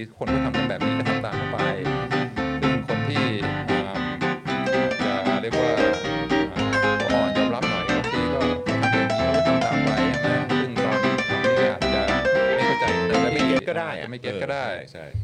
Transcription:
0.27 D2 D3 A3 C4 F4 A4
0.54 D3 A3 C4 F4 A4
0.78 A1 D3 A3 C4 F4 A4
1.05 D3 A3 C4 F4 A4
1.31 G1 D3 F3 B3 D4 G4
1.58 D3 F3 B3 D4 G4
1.84 B1 D3 F3 B3 D4 G4
2.10 C2 D3 F3 B3 D4 G4
2.36 D2 D3 A3 C4 F4 A4
2.62 D3 A3 C4 F4 A4
2.88 A1 D3 A3 C4 F4 A4
3.15 D3 A3 C4 F4 A4
3.40 G1 D3 F3 B3 D4 G4
3.68 D3 F3 B3 D4 G4
3.94 D2 D3 F3 B3 D4 G4
4.21 D3 F3 B3 D4 G4
4.45 C2 C3 G3 B3 E4 G4
4.50 B4
4.66 C5
4.72 C3 G3 B3 E4 G4
4.91 D5
4.98 G1 C3 G3 B3 E4 G4 E5
5.25 C3 G3 B3 E4 G4
5.50 D#2 D#3 A#3 C#4 G4 A#4 D#5
5.77 D#3 A#3 C#4 G4 A#4 C5
5.93 A#4
6.03 A#1 D#3 A#3 C#4 G4 A#4
6.29 D#3 A#3 C#4 G4 A#4
6.56 G#1 G#3 C4 F4 G#4 A#4
6.73 C5
6.82 G#3 C4 F4 G#4
7.00 D5
7.08 D#2 G#3 C4 F4 G#4 D#5
7.35 G#3 C4 F4 G#4
7.61 B1 B2 F3 A3 D4 A4 D5
7.88 B2 F3 A3 D4 A4 C5
8.04 B4
8.14 E2 E3 B3 D4 G#4
8.41 E3 B3 D4 G#4
8.66 A1 E3 G3 C4 E4 A4 E5
8.83 G5
8.92 E3 G3 C4 E4 A4
9.10 E5
9.18 E2 E3 G3 C4 E4 A4
9.34 E5
9.45 E3 G3 C4 E4 A4
9.61 F5
9.71 D2 D3 F3 C4 D4 A4
9.87 E5
9.97 D3 F3 C4 D4 A4
10.14 D5
10.23 G1 D3 F3 B3 D4 G4
10.49 D3 F3 B3 D4 G4
10.75 C2 C3 G3 B3 E4 G4 B4
10.91 C5
11.03 C3 G3 B3 E4 G4
11.18 D5
11.28 G1 C3 G3 B3 E4 G4
11.44 C5
11.56 C3 G3 B3 E4 G4
11.81 C2 C3 G3 B3 E4 G4 E5
12.07 C3 G3 B3 E4 G4 D5
12.25 C5
12.32 C2 C3 G3 A#3 E4 G4
12.48 G4
12.53 A4
12.59 C3 G3 A#3 E4 G4 A#4
12.85 F2 F3 C4 E4 A4
13.11 E2 F3 C4 E4 A4 F5
13.38 D2 F3 C4 E4 A4 E5

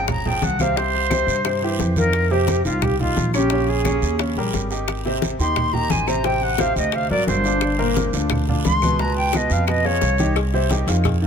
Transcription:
Already playing: G#1 F3 F4 G#4
0.08 A#5, high bongo, high conga, low conga, long guiro, claves
0.25 F3 F4 G#4 G5, high bongo, high conga, low conga
0.42 C2 F#5, high bongo, low bongo, high conga, short guiro
0.59 C3 C4 C5 F5, high bongo, high conga, short guiro, claves
0.77 C3 C4 C5, high bongo, high conga, long guiro
0.94 high bongo, high conga
1.10 C3 C4 C5, high bongo, high conga, short guiro, claves
1.27 G2, short guiro
1.45 C3 C4 C5, high bongo, high conga, long guiro, claves
1.62 E3 E4 G4, high bongo, high conga
1.79 F2, high bongo, low bongo, high conga, short guiro
1.96 D#3 D#4 F4 A#4, high bongo, high conga, short guiro
2.13 high bongo, high conga, long guiro, claves
2.30 C3 C4 G4 C5, high bongo, high conga
2.48 high bongo, high conga, short guiro
2.65 C2 D#3 D#4 F4, high conga, short guiro
2.82 G4, high bongo, high conga, low conga, long guiro, claves
3.00 D#3 D#4 F4, high bongo, high conga, low conga
3.16 A#1, high bongo, low bongo, high conga, short guiro
3.34 C#3 C#4 G4 C#5, high bongo, short guiro, claves
3.50 C#3 C#4 C#5, high bongo, high conga, long guiro
3.68 G#4, high bongo, high conga
3.85 C#3 C#4 C#5, high bongo, high conga, short guiro, claves
4.02 D#2, short guiro
4.19 C#3 C#4 C#5, high bongo, high conga, long guiro, claves
4.36 A#1 G3 G4 A#4, high bongo, high conga
4.53 G#1, high bongo, low bongo, high conga, short guiro
4.70 D#3 D#4 G4, high bongo, short guiro
4.88 high bongo, high conga, long guiro, claves
5.05 C3 C4 C5, high bongo, high conga
5.22 high bongo, high conga, short guiro
5.39 D#2 D#3 D#4 G4 C6, high conga, short guiro
5.56 high bongo, high conga, low conga, long guiro, claves
5.73 D#3 D#4 G4 A#5, high bongo, high conga, low conga
5.90 A1 G#5, high bongo, low bongo, high conga, short guiro
6.07 C3 C4 C5 A#5, high bongo, short guiro, claves
6.24 C3 C4 C5 G5, high bongo, high conga, long guiro
6.41 F#5, high bongo, high conga
6.58 C3 C4 C5 F5, high bongo, high conga, short guiro, claves
6.76 D2 D#5, short guiro
6.92 C3 C4 C5 F5, high bongo, high conga, long guiro, claves
7.10 G#1 F#3 F#4 A#4 D5, high bongo, high conga
7.27 G1 C5, high bongo, low bongo, high conga, short guiro
7.44 D3 D4 F4, high bongo, short guiro
7.61 high bongo, high conga, long guiro, claves
7.78 A#2 A#3 A#4, high bongo, high conga
7.96 high bongo, high conga, short guiro
8.13 D2 D3 D4 F4, high conga, short guiro
8.30 high bongo, high conga, low conga, long guiro, claves
8.47 D3 D4 F4, high bongo, high conga, low conga
8.65 C#2 C6, high bongo, low bongo, high conga, short guiro
8.82 B2 B3 B4, high bongo, high conga, short guiro, claves
8.99 B2 B3 B4 A#5, high bongo, high conga, long guiro
9.17 G5, high bongo, high conga
9.33 B2 B3 B4 D#5, high bongo, high conga, short guiro, claves
9.50 F2 F5, short guiro
9.67 B2 B3 B4 D#5, high bongo, high conga, long guiro, claves
9.84 F3 F4 G#4 C#5, high bongo, high conga
10.01 C2, high bongo, low bongo, high conga, short guiro
10.18 D#3 D#4 G4, high bongo, high conga, short guiro
10.36 cowbell, high conga, long guiro, claves
10.54 C3 C4 C5, high conga
10.70 D#3 D#4 G4, cowbell, high conga, short guiro
10.87 F2 D#3 D#4 F4, cowbell, high conga, short guiro
11.04 cowbell, high conga, low conga, long guiro, claves
11.22 D#3 D#4 F4, high conga

